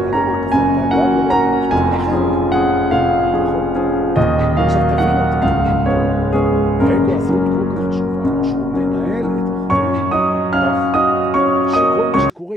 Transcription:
grand piano
Already playing: F#1 F#2 A#3 C#4 F#4 C#5
0.13 A#3 C#4 F#4 A#5
0.52 F#1 F#2 G#5
0.91 A#3 C#4 F#4 F#5
1.30 A#3 C#4 F#4 A#5
1.71 F1 F2 G#5
2.12 F3 C#4 G#4
2.52 F3 C#4 G#4 F#5
2.91 F1 F2 F5
3.32 F3 C#4 G#4
3.75 F3 C#4 G#4
4.16 D#1 D#2 D#5
4.57 F#3 A#3 F#4 F5
4.98 F#3 A#3 F#4 F#5
5.42 C#1 C#2 F5
5.86 G#3 B3 C#4 C#5
6.32 G#3 B3 C#4 G#4
6.80 F#1 F#2 A#4
7.29 F#3 A#3 C#4
7.76 F#3 A#3 C#4
8.24 F#1 F#2
8.74 F#3 A#3 C#4
9.23 F#3 A#3 C#4
9.70 F#2 C#5 C#6
10.11 F#3 D#5 D#6
10.53 C#4 F5 F6
10.94 F#4 D#5 D#6
11.34 C#4 C#5 C#6
11.73 A#3 D#5 D#6
12.14 C#2 C#5 C#6

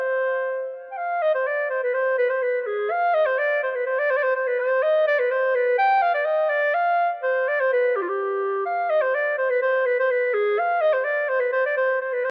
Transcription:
clarinet
Already playing: C5
0.91 G5
0.97 F5
1.22 D#5
1.35 C5
1.47 D5
1.70 C5
1.83 B4
1.94 C5
2.18 B4
2.30 C5
2.42 B4
2.61 B4
2.66 G#4
2.91 F5
3.14 D#5
3.26 C5
3.38 D5
3.63 C5
3.71 C5
3.75 B4
3.86 C5
3.99 D5
4.10 C5
4.17 D5
4.23 C5
4.36 C5
4.47 B4
4.59 C5
4.83 D#5
5.07 D5
5.19 B4
5.31 C5
5.55 B4
5.78 G5
6.02 F5
6.14 D5
6.25 D#5
6.49 D5
6.74 F5
7.23 C5
7.48 D5
7.60 C5
7.72 B4
7.96 G4
8.02 F4
8.09 G4
8.66 F5
8.90 D#5
9.02 C5
9.15 D5
9.38 C5
9.50 B4
9.62 C5
9.86 B4
9.99 C5
10.10 B4
10.34 G#4
10.59 F5
10.81 D#5
10.93 C5
11.04 D5
11.29 C5
11.40 B4
11.52 C5
11.66 D5
11.77 C5
12.01 C5
12.13 B4
12.24 C5

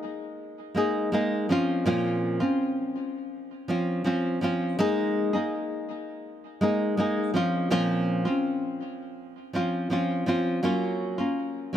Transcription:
nylon-string guitar
Already playing: A#3 D#4 G#4
0.75 G#3 A#3 D#4 G#4
1.12 G#3 A#3 D#4 G#4
1.49 F3 C4 C#4 F4
1.86 A#2 F3 C4 C#4 F4
2.40 C4 C#4 F4
3.68 F3 C4 C#4 F4
4.04 F3 C4 C#4 F4
4.41 F3 C4 C#4 F4
4.79 G#3 A#3 D#4 G#4
5.33 A#3 D#4 G#4
6.61 G#3 A#3 D#4 G#4
6.97 G#3 A#3 D#4 G#4
7.34 F3 C4 C#4 F4
7.70 A#2 F3 C4 C#4 F4
8.25 C4 C#4 F4
9.53 F3 C4 C#4 F4
9.90 F3 C4 C#4 F4
10.26 F3 C4 C#4 F4
10.63 F#3 A#3 C#4 F4
11.18 A#3 C#4 F4
11.73 F#3

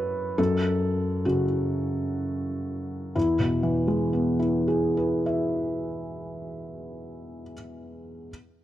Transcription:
felt piano
Already playing: F#2 F#3 B4 C#5
0.38 F#2 A4
1.25 C#3 F#4
3.15 E2 E4
3.39 B2
3.63 E3
3.87 G#3
4.13 B3
4.39 E4
4.68 G#4
4.97 B4
5.26 E5

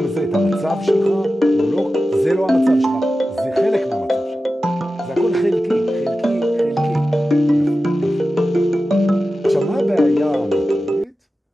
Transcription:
kalimba
Already playing: F3 A4 A#4
0.00 F4
0.17 F4
0.34 G3 D5
0.52 G3
0.70 G5
0.88 G4 A4
1.06 G4
1.24 A#4
1.42 D4 A#4
1.59 A4
1.78 C5
1.94 G4 A#4
2.12 G4
2.30 G4
2.49 C4 E5
2.67 C4
2.84 A5 C6
3.02 C5 D5
3.20 C5
3.38 E5
3.56 G4 E5
3.74 D5
3.92 F5
4.10 C5 E5
4.45 C5
4.63 F3 A5
4.81 F3
4.99 F5
5.16 F4 G4
5.35 F4
5.52 A4
5.70 A#3 A4
5.88 C5
6.07 E5
6.24 A#3 D5
6.42 A#4
6.59 A#4
6.77 D3 G5
6.95 D3
7.13 A#4 D5
7.31 D4 E4
7.49 D4
7.67 F4
7.85 F3 F4
8.02 G4
8.20 A#4
8.37 F3 A4
8.55 F4
8.73 F4
8.91 G3 D5
9.09 G3
9.44 G4 A4
9.61 G4
9.80 A#4
9.97 D4 A#4
10.17 A4
10.34 C5
10.52 G4 A#4
10.69 G4
10.88 G4

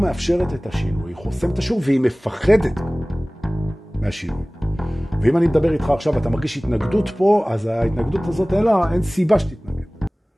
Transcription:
fingered electric bass
0.06 E1
0.40 E1
0.74 G#1
1.25 B1
1.42 B1
2.43 G#1
2.60 F1
2.76 E1
3.10 E1
3.44 G#1
3.94 G#1
4.28 E1
4.62 G#1
4.79 E1
5.12 G#1
5.46 E1
5.79 E1
6.13 G#1
6.63 B1
6.80 B1
7.82 G#1
7.99 F1
8.15 E1
8.49 E1
8.83 G#1
9.35 G#1
9.68 E1
10.01 G#1

